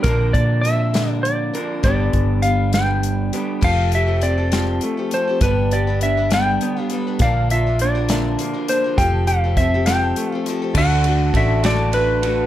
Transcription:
0.03 fingered electric bass A#1, steel-string acoustic guitar A#2 D3 F3 A#3 D4 A#4, electric slide guitar A#4, kick, closed hi-hat
0.33 fingered electric bass A#2, electric slide guitar D5, kick, closed hi-hat
0.61 steel-string acoustic guitar F3 A#3 D4, electric slide guitar E5, closed hi-hat
0.66 steel-string acoustic guitar A#4
0.94 steel-string acoustic guitar A#2 D3 F3 A#3 D4 A#4, snare, closed hi-hat
1.10 electric slide guitar D5
1.23 electric slide guitar D5, closed hi-hat
1.53 clean electric guitar A#2 D3, steel-string acoustic guitar F3 A#3 D4 A#4, closed hi-hat
1.83 fingered electric bass G1, steel-string acoustic guitar G2 D3 G3 B3 D4 B4, electric slide guitar D5, kick, closed hi-hat
1.88 clean electric guitar G4
2.13 fingered electric bass G1, kick, closed hi-hat
2.42 steel-string acoustic guitar G3 B3 D4 B4, electric slide guitar F5, closed hi-hat
2.73 steel-string acoustic guitar G2 D3 G3 B3 D4 B4, electric slide guitar G5, snare, closed hi-hat
3.03 closed hi-hat
3.33 clean electric guitar G2 D3 G4, steel-string acoustic guitar G3 B3 D4 B4, closed hi-hat
3.61 fingered electric bass F1, steel-string acoustic guitar F3 C4 G4 A4, electric slide guitar F5, kick, crash
3.92 clean electric guitar G4, electric slide guitar E5, closed hi-hat
4.06 steel-string acoustic guitar C4 G4 A4
4.21 steel-string acoustic guitar F3 C4 G4 A4, electric slide guitar D5, closed hi-hat
4.38 steel-string acoustic guitar C4 G4 A4
4.52 steel-string acoustic guitar F3 C4 G4 A4, snare, closed hi-hat
4.81 clean electric guitar A3, closed hi-hat
4.97 steel-string acoustic guitar C4 G4 A4
5.11 steel-string acoustic guitar F3 C4 G4 A4, electric slide guitar C5, closed hi-hat
5.27 steel-string acoustic guitar C4 G4 A4
5.41 fingered electric bass G1, steel-string acoustic guitar G2 D3 G3 B3 D4 B4, electric slide guitar B4, kick, closed hi-hat
5.71 clean electric guitar G4, electric slide guitar D5, closed hi-hat
5.87 steel-string acoustic guitar G3 B3 D4 B4
6.01 steel-string acoustic guitar G3 B3 D4 B4, electric slide guitar E5, closed hi-hat
6.17 steel-string acoustic guitar G3 B3 D4 B4
6.31 steel-string acoustic guitar G2 D3 G3 B3 D4 B4, electric slide guitar G5, snare, closed hi-hat
6.61 clean electric guitar B3, closed hi-hat
6.77 steel-string acoustic guitar G3 B3 D4 B4
6.81 electric slide guitar F5
6.90 steel-string acoustic guitar G3 B3 D4 B4, closed hi-hat
7.07 steel-string acoustic guitar G3 B3 D4 B4
7.19 fingered electric bass A#1, steel-string acoustic guitar A#2 D3 F3 A#3, grand piano F4 A#4 D5, electric slide guitar F5, kick, closed hi-hat
7.23 steel-string acoustic guitar D4 A#4
7.50 clean electric guitar F4, electric slide guitar E5, closed hi-hat
7.66 steel-string acoustic guitar F3 A#3 D4 A#4
7.79 steel-string acoustic guitar F3 A#3 D4 A#4, electric slide guitar D5, closed hi-hat
7.95 steel-string acoustic guitar F3 A#3 D4 A#4
8.08 steel-string acoustic guitar A#2 D3 F3 A#3 D4 A#4, grand piano F4 A#4 E5, snare, closed hi-hat
8.39 clean electric guitar A#3, closed hi-hat
8.54 steel-string acoustic guitar F3 A#3 D4 A#4
8.68 clean electric guitar D3, steel-string acoustic guitar F3 A#3 D4 A#4, electric slide guitar C5, closed hi-hat
8.84 steel-string acoustic guitar F3 A#3 D4 A#4
8.97 fingered electric bass F1, steel-string acoustic guitar F3 C4 G4, grand piano G4 A4 F5, electric slide guitar G5, kick, closed hi-hat
9.01 steel-string acoustic guitar A4
9.27 clean electric guitar G4, electric slide guitar F5, closed hi-hat
9.44 steel-string acoustic guitar C4 G4 A4
9.57 steel-string acoustic guitar F3 C4, electric slide guitar E5, kick, closed hi-hat
9.61 steel-string acoustic guitar G4 A4
9.74 steel-string acoustic guitar C4 G4 A4
9.86 steel-string acoustic guitar F3 C4 G4 A4, grand piano G4 A4 F5, electric slide guitar G5, snare, closed hi-hat
10.16 clean electric guitar A3, closed hi-hat
10.32 steel-string acoustic guitar C4 G4 A4, electric slide guitar F5
10.46 steel-string acoustic guitar F3 C4 G4 A4, closed hi-hat
10.62 steel-string acoustic guitar C4 G4 A4
10.73 fingered electric bass D2, steel-string acoustic guitar A3, grand piano F#4 A4 D5, kick, crash
10.78 steel-string acoustic guitar D3 D4 F#4 A4, electric slide guitar F#5
11.04 clean electric guitar A3, steel-string acoustic guitar A4, ride
11.08 steel-string acoustic guitar D4 F#4
11.34 fingered electric bass A1, clean electric guitar D3, steel-string acoustic guitar A3 D4 F#4 A4, electric slide guitar E5, kick, ride
11.62 steel-string acoustic guitar D3 A3 D4 F#4 A4, grand piano F#4 A4 D5, snare, ride
11.66 electric slide guitar D5
11.92 steel-string acoustic guitar A3 D4 F#4 A4, electric slide guitar B4, ride
12.23 clean electric guitar A3, steel-string acoustic guitar D4 F#4 A4, ride

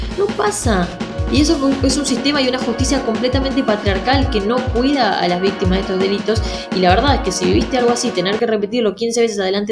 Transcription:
Already playing: synth texture F#6
0.02 snare
0.11 snare, closed hi-hat
0.21 closed hi-hat
0.29 snare, closed hi-hat
0.47 snare, closed hi-hat
0.56 analog synth pad A#3 D#4 F4 F#4 C#5, closed hi-hat
0.65 kick, closed hi-hat
0.74 snare
0.82 analog synth pad A#3 D#4 F4 F#4 C#5, snare, closed hi-hat, open hi-hat
0.92 closed hi-hat
1.00 snare, closed hi-hat
1.10 snare
1.18 kick, snare, closed hi-hat
1.27 snare
1.36 kick, closed hi-hat
1.54 closed hi-hat
1.72 snare, closed hi-hat
1.81 kick, snare
1.90 snare, closed hi-hat
1.99 analog synth pad A#3 D#4 F4 F#4 C#5
2.07 snare, closed hi-hat
2.17 snare, closed hi-hat
2.25 analog synth pad A#3 D#4 F4 F#4 C#5, snare, closed hi-hat
2.35 snare, closed hi-hat
2.43 closed hi-hat
2.61 snare, closed hi-hat
2.71 snare
2.79 kick, closed hi-hat
2.88 snare
2.97 snare, closed hi-hat
3.07 closed hi-hat
3.15 snare, closed hi-hat
3.33 kick, closed hi-hat
3.42 analog synth pad A#3 D#4 F4 F#4 C#5, snare, closed hi-hat
3.50 snare, closed hi-hat
3.68 analog synth pad A#3 D#4 F4 F#4 C#5, snare, closed hi-hat
3.77 snare, closed hi-hat
3.86 kick, snare, closed hi-hat
3.95 snare, closed hi-hat
4.04 snare, closed hi-hat
4.13 kick, closed hi-hat
4.22 kick, closed hi-hat
4.40 closed hi-hat
4.57 snare, closed hi-hat
4.66 kick, snare
4.75 snare, closed hi-hat
4.84 analog synth pad A#3 D#4 F4 F#4 C#5
4.93 closed hi-hat
5.02 snare
5.11 analog synth pad A#3 D#4 F4 F#4 C#5, closed hi-hat
5.20 snare
5.29 closed hi-hat
5.47 snare, closed hi-hat
5.65 kick, closed hi-hat
5.74 snare
5.83 snare, closed hi-hat
5.91 closed hi-hat
6.00 snare, closed hi-hat
6.18 snare, closed hi-hat
6.27 analog synth pad A#3 D#4 F4 F#4 C#5, closed hi-hat
6.36 kick, closed hi-hat
6.45 snare
6.54 analog synth pad A#3 D#4 F4 F#4 C#5, snare, closed hi-hat, open hi-hat
6.63 closed hi-hat
6.72 snare, closed hi-hat
6.81 snare
6.90 kick, snare, closed hi-hat
6.99 snare
7.07 kick, closed hi-hat
7.26 closed hi-hat
7.43 snare, closed hi-hat
7.52 kick, snare
7.61 snare, closed hi-hat
7.70 analog synth pad A#3 D#4 F4 F#4 C#5
7.79 snare, closed hi-hat
7.88 snare, closed hi-hat
7.97 analog synth pad A#3 D#4 F4 F#4 C#5, snare, closed hi-hat
8.06 snare, closed hi-hat
8.15 closed hi-hat
8.33 snare, closed hi-hat

